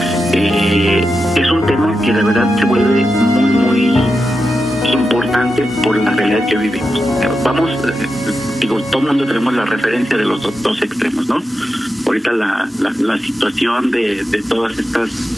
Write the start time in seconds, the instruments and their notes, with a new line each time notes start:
Already playing: cello section F2, grand piano F2 F4, violin section D#5
0.13 grand piano F3
0.50 cello section F2, grand piano G#4, violin section F5
0.87 grand piano F4
1.24 grand piano F3
1.62 grand piano G#2, cello section G#2
1.99 grand piano D#4, violin section G#5
2.37 grand piano A#3
2.75 cello section G#2, grand piano G#4, violin section F5
3.14 grand piano D#4
3.54 grand piano A#3
3.95 grand piano B1, cello section B2, violin section D#5
4.38 grand piano D#4
4.82 grand piano B3
5.28 cello section B2, grand piano F#4, violin section F#5
5.77 grand piano D#4
6.30 grand piano B3
6.80 grand piano C#2, cello section C#3, violin section C#5
6.88 grand piano C#3
6.95 grand piano G#3
7.02 grand piano C#4
7.09 grand piano F4
7.16 grand piano C#5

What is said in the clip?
Eh, es un tema que de verdad se vuelve muy, muy importante por la realidad que vivimos. Vamos, eh, digo, todo el mundo tenemos la referencia de los dos, extremos, ¿no? Ahorita la, la, situación de, de todas estas